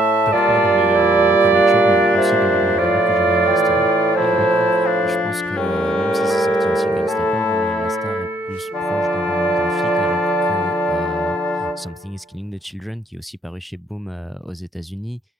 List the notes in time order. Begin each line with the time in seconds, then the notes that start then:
Already playing: A2 E5 A5
0.32 A#2 G3 F4 D5
0.95 E4
1.53 D4 F5
2.16 C5 E5
2.78 A2 F3 F4 D5 F5
3.46 E3 G5
4.15 F3 E4 C5 A5
4.86 D4 F5
5.56 A2 G3 C#4 A#4 G5
6.31 E4
7.08 A3 E4 A4 A5
8.72 D3 F3 F4 D5 A5